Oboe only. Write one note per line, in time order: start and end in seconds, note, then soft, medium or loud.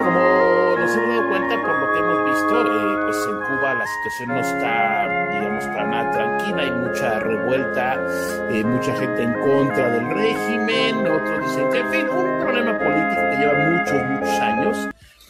0.04 0.21 A#5 medium
0.21 0.38 A#5 medium
0.38 0.56 A#5 medium
0.56 0.76 A#5 medium
0.76 0.99 G#5 medium
0.98 1.19 A#5 soft
1.17 1.44 G#5 soft
1.42 1.63 A#5 soft
1.64 1.86 G#5 medium
1.86 2.09 G#5 soft
2.09 2.31 G#5 soft
2.31 2.53 G#5 soft
2.54 2.99 F5 medium
2.98 3.28 F#5 soft
3.41 3.87 G#5 medium
3.86 4.27 A#5 soft
4.28 4.68 F4 soft
4.67 5.05 G#4 soft
5.03 5.42 F4 soft
5.40 5.77 G#4 soft
5.78 6.16 F4 soft
6.15 6.50 G#4 soft
6.51 6.88 F4 soft
6.86 7.24 G#4 soft
7.23 7.59 F4 soft
7.57 7.92 G#4 soft
7.93 8.31 F4 soft
8.29 8.63 G#4 soft
8.64 9.00 C5 soft
8.99 9.36 G#4 soft
9.35 9.71 C5 soft
9.70 10.02 G#4 soft
10.02 10.37 C5 soft
10.36 10.71 G#4 soft
10.71 11.06 C5 soft
11.05 11.41 G#4 soft
11.39 11.75 C5 soft
11.73 12.08 G#4 soft
12.08 12.44 C5 soft
12.43 12.78 G#4 soft
12.78 13.14 G#4 medium
13.15 13.49 G#4 soft
13.50 13.84 G#4 medium
13.85 14.20 G#4 soft
14.21 14.56 G#4 soft
14.57 14.91 G#4 soft